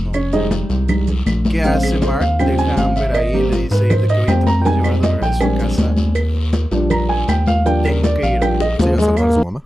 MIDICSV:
0, 0, Header, 1, 5, 480
1, 0, Start_track
1, 0, Key_signature, -3, "major"
1, 0, Tempo, 376412
1, 172, Time_signature, 4, 2, 24, 8
1, 12029, End_track
2, 0, Start_track
2, 0, Title_t, "Grand piano"
2, 0, Program_c, 0, 0
2, 182, Note_on_c, 0, 73, 75
2, 185, Note_on_c, 0, 61, 67
2, 410, Note_off_c, 0, 73, 0
2, 412, Note_off_c, 0, 61, 0
2, 412, Note_on_c, 0, 55, 55
2, 416, Note_on_c, 0, 56, 47
2, 421, Note_on_c, 0, 75, 87
2, 424, Note_on_c, 0, 63, 75
2, 424, Note_on_c, 0, 68, 73
2, 425, Note_on_c, 0, 72, 67
2, 563, Note_off_c, 0, 75, 0
2, 565, Note_off_c, 0, 68, 0
2, 565, Note_off_c, 0, 72, 0
2, 1097, Note_off_c, 0, 55, 0
2, 1099, Note_off_c, 0, 56, 0
2, 1104, Note_off_c, 0, 63, 0
2, 1134, Note_on_c, 0, 55, 47
2, 1140, Note_on_c, 0, 56, 43
2, 1146, Note_on_c, 0, 63, 51
2, 1349, Note_off_c, 0, 55, 0
2, 1353, Note_off_c, 0, 56, 0
2, 1356, Note_off_c, 0, 63, 0
2, 2093, Note_on_c, 0, 49, 58
2, 2100, Note_on_c, 0, 56, 51
2, 2102, Note_on_c, 0, 77, 84
2, 2107, Note_on_c, 0, 60, 61
2, 2331, Note_off_c, 0, 77, 0
2, 2338, Note_on_c, 0, 68, 58
2, 2568, Note_off_c, 0, 68, 0
2, 2579, Note_on_c, 0, 72, 83
2, 2777, Note_off_c, 0, 49, 0
2, 2781, Note_off_c, 0, 56, 0
2, 2785, Note_off_c, 0, 60, 0
2, 2809, Note_off_c, 0, 72, 0
2, 2816, Note_on_c, 0, 77, 89
2, 3047, Note_off_c, 0, 77, 0
2, 3049, Note_on_c, 0, 49, 58
2, 3056, Note_on_c, 0, 53, 45
2, 3061, Note_on_c, 0, 55, 51
2, 3062, Note_on_c, 0, 79, 73
2, 3066, Note_on_c, 0, 60, 64
2, 3290, Note_off_c, 0, 79, 0
2, 3296, Note_on_c, 0, 80, 103
2, 3527, Note_off_c, 0, 80, 0
2, 3544, Note_on_c, 0, 77, 91
2, 3735, Note_off_c, 0, 49, 0
2, 3738, Note_off_c, 0, 53, 0
2, 3741, Note_off_c, 0, 55, 0
2, 3744, Note_off_c, 0, 60, 0
2, 3771, Note_off_c, 0, 77, 0
2, 3778, Note_on_c, 0, 76, 86
2, 3962, Note_on_c, 0, 74, 61
2, 3995, Note_off_c, 0, 74, 0
2, 4008, Note_off_c, 0, 76, 0
2, 4023, Note_on_c, 0, 75, 90
2, 4250, Note_on_c, 0, 55, 53
2, 4251, Note_off_c, 0, 75, 0
2, 4258, Note_on_c, 0, 58, 51
2, 4262, Note_on_c, 0, 67, 88
2, 4266, Note_on_c, 0, 60, 52
2, 4404, Note_off_c, 0, 67, 0
2, 4571, Note_off_c, 0, 55, 0
2, 4575, Note_off_c, 0, 58, 0
2, 4578, Note_off_c, 0, 60, 0
2, 4741, Note_on_c, 0, 71, 89
2, 4970, Note_off_c, 0, 71, 0
2, 5226, Note_on_c, 0, 75, 103
2, 5452, Note_off_c, 0, 75, 0
2, 5455, Note_on_c, 0, 55, 48
2, 5460, Note_on_c, 0, 58, 41
2, 5462, Note_on_c, 0, 79, 83
2, 5465, Note_on_c, 0, 60, 61
2, 5670, Note_off_c, 0, 55, 0
2, 5673, Note_off_c, 0, 58, 0
2, 5675, Note_off_c, 0, 60, 0
2, 5690, Note_off_c, 0, 79, 0
2, 5697, Note_on_c, 0, 82, 103
2, 5886, Note_on_c, 0, 79, 67
2, 5919, Note_off_c, 0, 79, 0
2, 5928, Note_off_c, 0, 82, 0
2, 5929, Note_on_c, 0, 55, 58
2, 5938, Note_on_c, 0, 56, 57
2, 5944, Note_on_c, 0, 80, 98
2, 5945, Note_on_c, 0, 63, 62
2, 6171, Note_off_c, 0, 80, 0
2, 6176, Note_on_c, 0, 72, 64
2, 6407, Note_off_c, 0, 72, 0
2, 6419, Note_on_c, 0, 75, 82
2, 6648, Note_off_c, 0, 75, 0
2, 6661, Note_on_c, 0, 79, 88
2, 6842, Note_off_c, 0, 55, 0
2, 6847, Note_off_c, 0, 56, 0
2, 6851, Note_off_c, 0, 63, 0
2, 6887, Note_on_c, 0, 55, 61
2, 6890, Note_off_c, 0, 79, 0
2, 6891, Note_on_c, 0, 56, 45
2, 6897, Note_on_c, 0, 60, 48
2, 6899, Note_on_c, 0, 62, 59
2, 6899, Note_on_c, 0, 80, 75
2, 7801, Note_off_c, 0, 55, 0
2, 7803, Note_off_c, 0, 56, 0
2, 7804, Note_off_c, 0, 80, 0
2, 7806, Note_off_c, 0, 60, 0
2, 7808, Note_off_c, 0, 62, 0
2, 8560, Note_on_c, 0, 53, 61
2, 8567, Note_on_c, 0, 55, 51
2, 8576, Note_on_c, 0, 62, 65
2, 8816, Note_on_c, 0, 82, 85
2, 9045, Note_on_c, 0, 80, 99
2, 9047, Note_off_c, 0, 82, 0
2, 9249, Note_off_c, 0, 53, 0
2, 9253, Note_off_c, 0, 55, 0
2, 9258, Note_off_c, 0, 62, 0
2, 9281, Note_off_c, 0, 80, 0
2, 9295, Note_on_c, 0, 79, 84
2, 9526, Note_off_c, 0, 79, 0
2, 9531, Note_on_c, 0, 77, 102
2, 9757, Note_on_c, 0, 53, 57
2, 9764, Note_off_c, 0, 77, 0
2, 9765, Note_on_c, 0, 55, 53
2, 9770, Note_on_c, 0, 62, 65
2, 9772, Note_on_c, 0, 79, 93
2, 9981, Note_off_c, 0, 53, 0
2, 10005, Note_off_c, 0, 79, 0
2, 10011, Note_on_c, 0, 70, 64
2, 10244, Note_off_c, 0, 70, 0
2, 10256, Note_on_c, 0, 74, 90
2, 10487, Note_off_c, 0, 74, 0
2, 10496, Note_on_c, 0, 77, 94
2, 10714, Note_off_c, 0, 55, 0
2, 10720, Note_off_c, 0, 62, 0
2, 10727, Note_off_c, 0, 77, 0
2, 10729, Note_on_c, 0, 53, 48
2, 10733, Note_on_c, 0, 55, 48
2, 10739, Note_on_c, 0, 62, 54
2, 10740, Note_on_c, 0, 79, 89
2, 10947, Note_off_c, 0, 53, 0
2, 10949, Note_off_c, 0, 55, 0
2, 10952, Note_off_c, 0, 62, 0
2, 10969, Note_off_c, 0, 79, 0
2, 10984, Note_on_c, 0, 75, 106
2, 11124, Note_off_c, 0, 75, 0
2, 11940, Note_on_c, 0, 51, 66
2, 11946, Note_on_c, 0, 63, 69
2, 12029, Note_off_c, 0, 51, 0
2, 12029, Note_off_c, 0, 63, 0
2, 12029, End_track
3, 0, Start_track
3, 0, Title_t, "Trombone"
3, 0, Program_c, 1, 57
3, 11222, Note_on_c, 1, 53, 87
3, 11441, Note_off_c, 1, 53, 0
3, 11460, Note_on_c, 1, 56, 114
3, 11704, Note_on_c, 1, 58, 116
3, 11723, Note_off_c, 1, 56, 0
3, 12029, Note_off_c, 1, 58, 0
3, 12029, End_track
4, 0, Start_track
4, 0, Title_t, "Analog synth bass"
4, 0, Program_c, 2, 38
4, 0, Note_on_c, 2, 29, 99
4, 816, Note_off_c, 2, 29, 0
4, 888, Note_on_c, 2, 36, 97
4, 1560, Note_off_c, 2, 36, 0
4, 1607, Note_on_c, 2, 34, 94
4, 2735, Note_off_c, 2, 34, 0
4, 2811, Note_on_c, 2, 39, 85
4, 3482, Note_off_c, 2, 39, 0
4, 3528, Note_on_c, 2, 32, 99
4, 4655, Note_off_c, 2, 32, 0
4, 4730, Note_on_c, 2, 44, 89
4, 5400, Note_off_c, 2, 44, 0
4, 5455, Note_on_c, 2, 41, 105
4, 6578, Note_off_c, 2, 41, 0
4, 6648, Note_on_c, 2, 34, 90
4, 7319, Note_off_c, 2, 34, 0
4, 7370, Note_on_c, 2, 39, 95
4, 8496, Note_off_c, 2, 39, 0
4, 8564, Note_on_c, 2, 34, 92
4, 9237, Note_off_c, 2, 34, 0
4, 9289, Note_on_c, 2, 39, 105
4, 10415, Note_off_c, 2, 39, 0
4, 10493, Note_on_c, 2, 34, 88
4, 11163, Note_off_c, 2, 34, 0
4, 11210, Note_on_c, 2, 39, 108
4, 12029, Note_off_c, 2, 39, 0
4, 12029, End_track
5, 0, Start_track
5, 0, Title_t, "Drums"
5, 167, Note_on_c, 9, 74, 68
5, 173, Note_on_c, 9, 70, 74
5, 176, Note_on_c, 9, 63, 35
5, 179, Note_on_c, 9, 75, 66
5, 294, Note_off_c, 9, 74, 0
5, 301, Note_off_c, 9, 70, 0
5, 303, Note_off_c, 9, 63, 0
5, 307, Note_off_c, 9, 75, 0
5, 412, Note_on_c, 9, 63, 34
5, 415, Note_on_c, 9, 70, 64
5, 540, Note_off_c, 9, 63, 0
5, 543, Note_off_c, 9, 70, 0
5, 650, Note_on_c, 9, 63, 92
5, 652, Note_on_c, 9, 73, 70
5, 655, Note_on_c, 9, 70, 73
5, 778, Note_off_c, 9, 63, 0
5, 779, Note_off_c, 9, 73, 0
5, 782, Note_off_c, 9, 70, 0
5, 888, Note_on_c, 9, 70, 30
5, 891, Note_on_c, 9, 73, 75
5, 895, Note_on_c, 9, 63, 39
5, 1016, Note_off_c, 9, 70, 0
5, 1019, Note_off_c, 9, 73, 0
5, 1022, Note_off_c, 9, 63, 0
5, 1128, Note_on_c, 9, 74, 80
5, 1130, Note_on_c, 9, 70, 74
5, 1133, Note_on_c, 9, 63, 38
5, 1133, Note_on_c, 9, 64, 86
5, 1139, Note_on_c, 9, 75, 77
5, 1255, Note_off_c, 9, 74, 0
5, 1257, Note_off_c, 9, 70, 0
5, 1261, Note_off_c, 9, 63, 0
5, 1261, Note_off_c, 9, 64, 0
5, 1266, Note_off_c, 9, 75, 0
5, 1370, Note_on_c, 9, 70, 69
5, 1377, Note_on_c, 9, 63, 33
5, 1377, Note_on_c, 9, 64, 71
5, 1497, Note_off_c, 9, 70, 0
5, 1505, Note_off_c, 9, 63, 0
5, 1505, Note_off_c, 9, 64, 0
5, 1611, Note_on_c, 9, 73, 83
5, 1612, Note_on_c, 9, 70, 64
5, 1613, Note_on_c, 9, 63, 89
5, 1616, Note_on_c, 9, 75, 64
5, 1738, Note_off_c, 9, 73, 0
5, 1740, Note_off_c, 9, 63, 0
5, 1740, Note_off_c, 9, 70, 0
5, 1744, Note_off_c, 9, 75, 0
5, 1847, Note_on_c, 9, 73, 83
5, 1852, Note_on_c, 9, 63, 93
5, 1853, Note_on_c, 9, 70, 31
5, 1974, Note_off_c, 9, 73, 0
5, 1979, Note_off_c, 9, 63, 0
5, 1980, Note_off_c, 9, 70, 0
5, 2088, Note_on_c, 9, 70, 74
5, 2090, Note_on_c, 9, 74, 71
5, 2095, Note_on_c, 9, 63, 38
5, 2216, Note_off_c, 9, 70, 0
5, 2218, Note_off_c, 9, 74, 0
5, 2222, Note_off_c, 9, 63, 0
5, 2334, Note_on_c, 9, 70, 64
5, 2335, Note_on_c, 9, 63, 36
5, 2338, Note_on_c, 9, 75, 78
5, 2461, Note_off_c, 9, 70, 0
5, 2462, Note_off_c, 9, 63, 0
5, 2465, Note_off_c, 9, 75, 0
5, 2570, Note_on_c, 9, 73, 76
5, 2572, Note_on_c, 9, 70, 69
5, 2574, Note_on_c, 9, 63, 98
5, 2698, Note_off_c, 9, 73, 0
5, 2700, Note_off_c, 9, 70, 0
5, 2701, Note_off_c, 9, 63, 0
5, 2810, Note_on_c, 9, 73, 74
5, 2814, Note_on_c, 9, 63, 37
5, 2815, Note_on_c, 9, 70, 33
5, 2937, Note_off_c, 9, 73, 0
5, 2942, Note_off_c, 9, 63, 0
5, 2943, Note_off_c, 9, 70, 0
5, 3050, Note_on_c, 9, 74, 81
5, 3052, Note_on_c, 9, 63, 37
5, 3053, Note_on_c, 9, 75, 71
5, 3054, Note_on_c, 9, 70, 75
5, 3178, Note_off_c, 9, 74, 0
5, 3180, Note_off_c, 9, 63, 0
5, 3180, Note_off_c, 9, 75, 0
5, 3181, Note_off_c, 9, 70, 0
5, 3295, Note_on_c, 9, 70, 62
5, 3297, Note_on_c, 9, 63, 36
5, 3423, Note_off_c, 9, 70, 0
5, 3425, Note_off_c, 9, 63, 0
5, 3530, Note_on_c, 9, 73, 78
5, 3534, Note_on_c, 9, 70, 76
5, 3538, Note_on_c, 9, 63, 83
5, 3658, Note_off_c, 9, 73, 0
5, 3662, Note_off_c, 9, 70, 0
5, 3665, Note_off_c, 9, 63, 0
5, 3774, Note_on_c, 9, 70, 34
5, 3775, Note_on_c, 9, 73, 77
5, 3901, Note_off_c, 9, 70, 0
5, 3902, Note_off_c, 9, 73, 0
5, 4011, Note_on_c, 9, 56, 105
5, 4013, Note_on_c, 9, 70, 72
5, 4013, Note_on_c, 9, 74, 68
5, 4016, Note_on_c, 9, 63, 38
5, 4016, Note_on_c, 9, 75, 73
5, 4138, Note_off_c, 9, 56, 0
5, 4140, Note_off_c, 9, 74, 0
5, 4141, Note_off_c, 9, 70, 0
5, 4143, Note_off_c, 9, 75, 0
5, 4144, Note_off_c, 9, 63, 0
5, 4255, Note_on_c, 9, 63, 31
5, 4382, Note_off_c, 9, 63, 0
5, 4494, Note_on_c, 9, 70, 74
5, 4494, Note_on_c, 9, 73, 70
5, 4495, Note_on_c, 9, 56, 69
5, 4496, Note_on_c, 9, 63, 90
5, 4621, Note_off_c, 9, 73, 0
5, 4622, Note_off_c, 9, 70, 0
5, 4623, Note_off_c, 9, 56, 0
5, 4623, Note_off_c, 9, 63, 0
5, 4734, Note_on_c, 9, 70, 29
5, 4737, Note_on_c, 9, 73, 76
5, 4738, Note_on_c, 9, 56, 73
5, 4738, Note_on_c, 9, 63, 37
5, 4862, Note_off_c, 9, 70, 0
5, 4864, Note_off_c, 9, 73, 0
5, 4865, Note_off_c, 9, 56, 0
5, 4865, Note_off_c, 9, 63, 0
5, 4971, Note_on_c, 9, 74, 72
5, 4974, Note_on_c, 9, 75, 66
5, 4975, Note_on_c, 9, 56, 107
5, 4978, Note_on_c, 9, 70, 72
5, 4979, Note_on_c, 9, 63, 36
5, 4979, Note_on_c, 9, 64, 91
5, 5099, Note_off_c, 9, 74, 0
5, 5102, Note_off_c, 9, 56, 0
5, 5102, Note_off_c, 9, 75, 0
5, 5105, Note_off_c, 9, 70, 0
5, 5106, Note_off_c, 9, 63, 0
5, 5106, Note_off_c, 9, 64, 0
5, 5216, Note_on_c, 9, 70, 65
5, 5217, Note_on_c, 9, 63, 33
5, 5219, Note_on_c, 9, 56, 75
5, 5344, Note_off_c, 9, 63, 0
5, 5344, Note_off_c, 9, 70, 0
5, 5346, Note_off_c, 9, 56, 0
5, 5455, Note_on_c, 9, 73, 82
5, 5457, Note_on_c, 9, 63, 82
5, 5457, Note_on_c, 9, 70, 82
5, 5457, Note_on_c, 9, 75, 68
5, 5458, Note_on_c, 9, 56, 66
5, 5583, Note_off_c, 9, 73, 0
5, 5584, Note_off_c, 9, 75, 0
5, 5585, Note_off_c, 9, 63, 0
5, 5585, Note_off_c, 9, 70, 0
5, 5586, Note_off_c, 9, 56, 0
5, 5695, Note_on_c, 9, 63, 100
5, 5696, Note_on_c, 9, 73, 86
5, 5698, Note_on_c, 9, 56, 82
5, 5698, Note_on_c, 9, 70, 31
5, 5822, Note_off_c, 9, 63, 0
5, 5823, Note_off_c, 9, 73, 0
5, 5825, Note_off_c, 9, 56, 0
5, 5825, Note_off_c, 9, 70, 0
5, 5934, Note_on_c, 9, 74, 69
5, 5935, Note_on_c, 9, 56, 100
5, 5938, Note_on_c, 9, 70, 74
5, 6062, Note_off_c, 9, 74, 0
5, 6063, Note_off_c, 9, 56, 0
5, 6065, Note_off_c, 9, 70, 0
5, 6176, Note_on_c, 9, 63, 33
5, 6176, Note_on_c, 9, 70, 68
5, 6176, Note_on_c, 9, 75, 78
5, 6303, Note_off_c, 9, 75, 0
5, 6304, Note_off_c, 9, 63, 0
5, 6304, Note_off_c, 9, 70, 0
5, 6411, Note_on_c, 9, 73, 71
5, 6414, Note_on_c, 9, 56, 71
5, 6415, Note_on_c, 9, 63, 104
5, 6418, Note_on_c, 9, 70, 69
5, 6539, Note_off_c, 9, 73, 0
5, 6542, Note_off_c, 9, 56, 0
5, 6543, Note_off_c, 9, 63, 0
5, 6545, Note_off_c, 9, 70, 0
5, 6652, Note_on_c, 9, 73, 68
5, 6657, Note_on_c, 9, 63, 37
5, 6658, Note_on_c, 9, 70, 32
5, 6779, Note_off_c, 9, 73, 0
5, 6784, Note_off_c, 9, 63, 0
5, 6785, Note_off_c, 9, 70, 0
5, 6890, Note_on_c, 9, 74, 82
5, 6892, Note_on_c, 9, 56, 116
5, 6892, Note_on_c, 9, 75, 68
5, 6896, Note_on_c, 9, 63, 40
5, 6896, Note_on_c, 9, 70, 71
5, 7018, Note_off_c, 9, 74, 0
5, 7019, Note_off_c, 9, 56, 0
5, 7019, Note_off_c, 9, 75, 0
5, 7023, Note_off_c, 9, 63, 0
5, 7023, Note_off_c, 9, 70, 0
5, 7131, Note_on_c, 9, 70, 67
5, 7135, Note_on_c, 9, 63, 33
5, 7259, Note_off_c, 9, 70, 0
5, 7263, Note_off_c, 9, 63, 0
5, 7366, Note_on_c, 9, 56, 66
5, 7368, Note_on_c, 9, 73, 82
5, 7372, Note_on_c, 9, 70, 72
5, 7373, Note_on_c, 9, 63, 86
5, 7494, Note_off_c, 9, 56, 0
5, 7496, Note_off_c, 9, 73, 0
5, 7500, Note_off_c, 9, 70, 0
5, 7501, Note_off_c, 9, 63, 0
5, 7608, Note_on_c, 9, 70, 29
5, 7608, Note_on_c, 9, 73, 79
5, 7612, Note_on_c, 9, 63, 84
5, 7735, Note_off_c, 9, 70, 0
5, 7735, Note_off_c, 9, 73, 0
5, 7740, Note_off_c, 9, 63, 0
5, 7845, Note_on_c, 9, 56, 103
5, 7845, Note_on_c, 9, 74, 75
5, 7847, Note_on_c, 9, 70, 71
5, 7851, Note_on_c, 9, 63, 34
5, 7852, Note_on_c, 9, 75, 74
5, 7973, Note_off_c, 9, 56, 0
5, 7973, Note_off_c, 9, 74, 0
5, 7974, Note_off_c, 9, 70, 0
5, 7978, Note_off_c, 9, 63, 0
5, 7979, Note_off_c, 9, 75, 0
5, 8091, Note_on_c, 9, 63, 35
5, 8219, Note_off_c, 9, 63, 0
5, 8325, Note_on_c, 9, 73, 76
5, 8326, Note_on_c, 9, 56, 72
5, 8327, Note_on_c, 9, 70, 73
5, 8329, Note_on_c, 9, 63, 96
5, 8453, Note_off_c, 9, 73, 0
5, 8454, Note_off_c, 9, 56, 0
5, 8454, Note_off_c, 9, 70, 0
5, 8456, Note_off_c, 9, 63, 0
5, 8564, Note_on_c, 9, 73, 77
5, 8565, Note_on_c, 9, 70, 29
5, 8568, Note_on_c, 9, 56, 68
5, 8571, Note_on_c, 9, 63, 41
5, 8691, Note_off_c, 9, 73, 0
5, 8692, Note_off_c, 9, 70, 0
5, 8695, Note_off_c, 9, 56, 0
5, 8698, Note_off_c, 9, 63, 0
5, 8801, Note_on_c, 9, 74, 79
5, 8803, Note_on_c, 9, 56, 117
5, 8806, Note_on_c, 9, 70, 68
5, 8809, Note_on_c, 9, 63, 38
5, 8809, Note_on_c, 9, 64, 86
5, 8812, Note_on_c, 9, 75, 67
5, 8929, Note_off_c, 9, 74, 0
5, 8931, Note_off_c, 9, 56, 0
5, 8934, Note_off_c, 9, 70, 0
5, 8936, Note_off_c, 9, 63, 0
5, 8936, Note_off_c, 9, 64, 0
5, 8939, Note_off_c, 9, 75, 0
5, 9046, Note_on_c, 9, 56, 73
5, 9051, Note_on_c, 9, 63, 32
5, 9174, Note_off_c, 9, 56, 0
5, 9179, Note_off_c, 9, 63, 0
5, 9282, Note_on_c, 9, 73, 79
5, 9285, Note_on_c, 9, 56, 67
5, 9290, Note_on_c, 9, 63, 80
5, 9290, Note_on_c, 9, 70, 81
5, 9298, Note_on_c, 9, 75, 70
5, 9410, Note_off_c, 9, 73, 0
5, 9413, Note_off_c, 9, 56, 0
5, 9417, Note_off_c, 9, 63, 0
5, 9418, Note_off_c, 9, 70, 0
5, 9426, Note_off_c, 9, 75, 0
5, 9520, Note_on_c, 9, 73, 88
5, 9530, Note_on_c, 9, 56, 81
5, 9531, Note_on_c, 9, 63, 105
5, 9533, Note_on_c, 9, 70, 33
5, 9648, Note_off_c, 9, 73, 0
5, 9657, Note_off_c, 9, 56, 0
5, 9659, Note_off_c, 9, 63, 0
5, 9661, Note_off_c, 9, 70, 0
5, 9767, Note_on_c, 9, 74, 67
5, 9768, Note_on_c, 9, 56, 103
5, 9773, Note_on_c, 9, 70, 73
5, 9894, Note_off_c, 9, 74, 0
5, 9895, Note_off_c, 9, 56, 0
5, 9900, Note_off_c, 9, 70, 0
5, 10012, Note_on_c, 9, 70, 59
5, 10014, Note_on_c, 9, 63, 35
5, 10018, Note_on_c, 9, 75, 73
5, 10140, Note_off_c, 9, 70, 0
5, 10142, Note_off_c, 9, 63, 0
5, 10146, Note_off_c, 9, 75, 0
5, 10245, Note_on_c, 9, 73, 76
5, 10250, Note_on_c, 9, 63, 104
5, 10254, Note_on_c, 9, 56, 77
5, 10255, Note_on_c, 9, 70, 69
5, 10373, Note_off_c, 9, 73, 0
5, 10378, Note_off_c, 9, 63, 0
5, 10381, Note_off_c, 9, 56, 0
5, 10383, Note_off_c, 9, 70, 0
5, 10489, Note_on_c, 9, 73, 82
5, 10493, Note_on_c, 9, 63, 37
5, 10499, Note_on_c, 9, 70, 33
5, 10616, Note_off_c, 9, 73, 0
5, 10620, Note_off_c, 9, 63, 0
5, 10626, Note_off_c, 9, 70, 0
5, 10731, Note_on_c, 9, 74, 81
5, 10733, Note_on_c, 9, 56, 119
5, 10735, Note_on_c, 9, 70, 83
5, 10736, Note_on_c, 9, 63, 40
5, 10736, Note_on_c, 9, 75, 72
5, 10859, Note_off_c, 9, 74, 0
5, 10860, Note_off_c, 9, 56, 0
5, 10862, Note_off_c, 9, 70, 0
5, 10863, Note_off_c, 9, 63, 0
5, 10863, Note_off_c, 9, 75, 0
5, 10971, Note_on_c, 9, 60, 80
5, 10975, Note_on_c, 9, 63, 37
5, 10977, Note_on_c, 9, 70, 64
5, 11099, Note_off_c, 9, 60, 0
5, 11102, Note_off_c, 9, 63, 0
5, 11104, Note_off_c, 9, 70, 0
5, 11213, Note_on_c, 9, 56, 72
5, 11213, Note_on_c, 9, 60, 84
5, 11213, Note_on_c, 9, 63, 94
5, 11214, Note_on_c, 9, 73, 77
5, 11215, Note_on_c, 9, 70, 77
5, 11341, Note_off_c, 9, 56, 0
5, 11341, Note_off_c, 9, 60, 0
5, 11341, Note_off_c, 9, 63, 0
5, 11342, Note_off_c, 9, 73, 0
5, 11343, Note_off_c, 9, 70, 0
5, 11453, Note_on_c, 9, 61, 83
5, 11456, Note_on_c, 9, 73, 81
5, 11460, Note_on_c, 9, 70, 32
5, 11580, Note_off_c, 9, 61, 0
5, 11584, Note_off_c, 9, 73, 0
5, 11587, Note_off_c, 9, 70, 0
5, 11692, Note_on_c, 9, 60, 54
5, 11697, Note_on_c, 9, 74, 61
5, 11697, Note_on_c, 9, 75, 66
5, 11698, Note_on_c, 9, 63, 31
5, 11700, Note_on_c, 9, 70, 85
5, 11819, Note_off_c, 9, 60, 0
5, 11824, Note_off_c, 9, 74, 0
5, 11825, Note_off_c, 9, 63, 0
5, 11825, Note_off_c, 9, 75, 0
5, 11827, Note_off_c, 9, 70, 0
5, 11940, Note_on_c, 9, 70, 27
5, 11941, Note_on_c, 9, 63, 31
5, 12029, Note_off_c, 9, 63, 0
5, 12029, Note_off_c, 9, 70, 0
5, 12029, End_track
0, 0, End_of_file